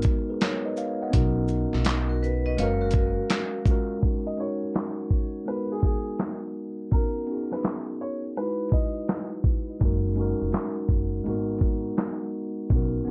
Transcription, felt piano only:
4.27 D#5
4.40 C#5
5.48 B4
5.72 G#4
5.85 G#4
6.93 A#4
7.52 B4
8.01 C#5
8.37 B4
8.73 D#5

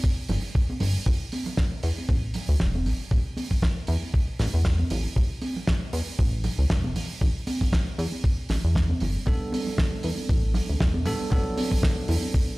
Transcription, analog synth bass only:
0.29 G1
0.80 G1
1.06 A1
1.83 E2
2.09 A1
2.49 D2
2.60 E1
2.86 A1
3.11 A1
3.88 E2
4.40 A1
4.54 E2
4.91 A1
5.16 A1
5.93 E2
6.19 A1
6.58 C#2
6.70 E1
6.95 A1
7.21 A1
7.98 E2
8.50 A1
8.64 E2
9.01 G1
9.27 A1
10.04 E2
10.29 A1
10.69 D2
10.81 E1
11.06 A1
11.32 A1
12.09 E2

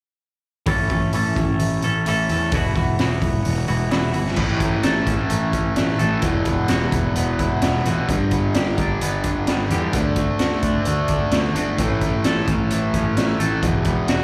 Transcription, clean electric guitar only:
0.66 A2 E3 A3 C#4 A4
0.91 A3 C#4 A4
1.13 E3 A3 C#4 A4
1.84 A3 C#4 A4
2.07 A2 E3 A3 C#4 A4
2.31 A3 C#4 A4
2.53 E2 B2 E3 B3 E4 F#4
2.76 E3 B3 E4 F#4
2.99 E3 B3 E4 F#4
3.68 E3 B3 E4 F#4
3.91 E2 B2 E3 B3 E4 F#4
4.13 E3 B3 E4 F#4
4.37 A2
4.61 A3
4.84 A4
5.08 C#4
5.30 A3
5.53 C#4
5.77 A3
5.99 A4
6.23 E2
6.46 B3
6.69 F#4
6.93 E4
7.16 B3
7.40 E4
7.63 B3
7.86 F#4
8.09 G2
8.33 B3
8.56 G4
8.79 D4
9.02 B3
9.25 D4
9.48 B3
9.71 G4
9.94 D3
10.17 A3
10.39 F#4
10.64 D4
10.87 A3
11.10 D4
11.33 A3
11.56 F#4
11.79 A2
12.03 A3
12.25 A4
12.49 C#4
12.71 A3
12.95 C#4
13.17 A3
13.40 A4
13.63 E2
13.87 B3
14.09 F#4

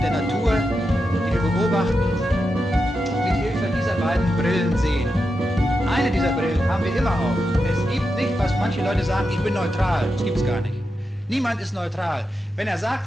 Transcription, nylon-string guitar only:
0.09 F#3 B3 D4 F#4 B4
0.25 F#3 B3 D4 F#4 B4
0.68 F3 A#3 C#4 F4 A#4
1.12 F3 A#3 C#4 F4 A#4
1.52 F3 A#3 C#4 F4 A#4
1.70 F3 A#3 C#4 F4 A#4
2.11 F#3 B3 D4 F#4 B4
2.54 F#3 B3 D4 F#4 B4
2.94 F#3 B3 D4 F#4 B4
3.10 F#3 B3 D4 F#4 B4
3.53 F3 A#3 C#4 F4 A#4
3.96 F3 A#3 C#4 F4 A#4
4.36 F3 A#3 C#4 F4 A#4
4.53 F3 A#3 C#4 F4 A#4
4.95 F#3 B3 D4 F#4 B4
5.38 F#3 B3 D4 F#4 B4
5.77 F#3 B3 D4 F#4 B4
5.96 F#3 B3 D4 F#4 B4
6.36 F3 A#3 C#4 F4 A#4
6.80 F3 A#3 C#4 F4 A#4
7.19 F3 A#3 C#4 F4 A#4
7.35 F3 A#3 C#4 F4 A#4
7.76 F#3 B3 D4 F#4 B4
8.19 F#3 B3 D4 F#4 B4
8.59 F#3 B3 D4 F#4 B4
8.76 F#3 B3 D4 F#4 B4
9.18 F#3 B3 D4 F#4 B4
9.61 F#3 B3 D4 F#4 B4
10.00 F#3 B3 D4 F#4 B4
10.18 F#3 B3 D4 F#4 B4
10.36 B3 D4 F#4 B4

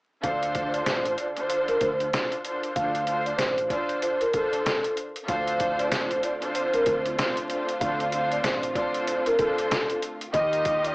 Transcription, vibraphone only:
0.23 F5
0.73 D5
0.86 C5
1.19 D5
1.49 C5
1.69 A#4
1.81 C5
2.76 F5
3.26 D5
3.38 C5
3.70 D5
4.03 C5
4.21 A#4
4.35 A4
4.66 A4
5.29 F5
5.80 D5
5.91 C5
6.24 D5
6.55 C5
6.74 A#4
6.87 C5
7.80 F5
8.33 D5
8.43 C5
8.75 D5
9.07 C5
9.27 A#4
9.38 A4
9.70 A4
10.33 D#5
10.85 D5

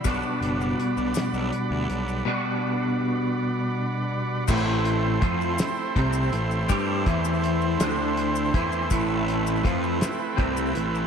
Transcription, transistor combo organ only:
Already playing: B5
0.04 D5 F#5
2.27 F#5
4.47 A3 C4 E4 C5
8.92 B4

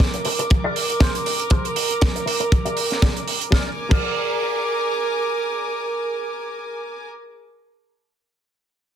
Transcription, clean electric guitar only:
0.14 muted clean electric guitar stroke
0.25 muted clean electric guitar stroke
0.39 muted clean electric guitar stroke
0.50 muted clean electric guitar stroke
0.64 G#4 A#4 D5
0.89 muted clean electric guitar stroke
1.00 G#4 A#4 C5
1.26 muted clean electric guitar stroke
1.51 G#4 A#4 C5
1.76 muted clean electric guitar stroke
2.15 muted clean electric guitar stroke
2.26 muted clean electric guitar stroke
2.40 muted clean electric guitar stroke
2.51 muted clean electric guitar stroke
2.65 G#4 A#4 D5
2.91 muted clean electric guitar stroke
3.02 G#4 A#4 D5
3.28 muted clean electric guitar stroke
3.51 G#4 A#4 D5
3.90 G#4 A#4
3.94 D5

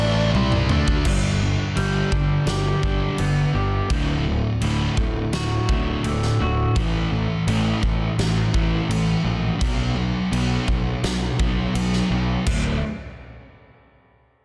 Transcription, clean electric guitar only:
1.05 G2
1.76 G3
2.12 D4
2.48 G4
2.83 D4
3.19 B3
3.55 G4
4.62 A2
4.98 A3
5.34 F#4
5.69 A3
6.05 D3
6.42 F#4

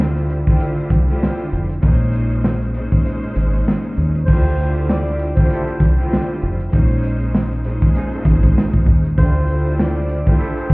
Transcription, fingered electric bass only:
Already playing: D2
0.90 C2
1.53 F1
1.83 A#1
3.36 G#1
3.98 D#2
4.28 D2
5.80 C2
6.43 F1
6.73 A#1
8.25 G#1
8.87 D#2
9.18 D2

